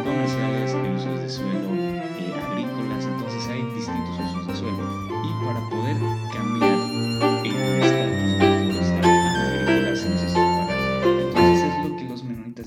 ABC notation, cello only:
X:1
M:2/4
L:1/16
Q:1/4=96
K:F
V:1 name="Cello" clef=bass
C,6 z2 | C, E, F,2 E,2 D,2 | C,4 B,,4 | F,,4 G,,4 |
A,,4 A,,4 | B,,4 B,,4 | C,4 G,,4 | F,,4 C,,4 |
F,,4 C,,4 | F,,2 z6 |]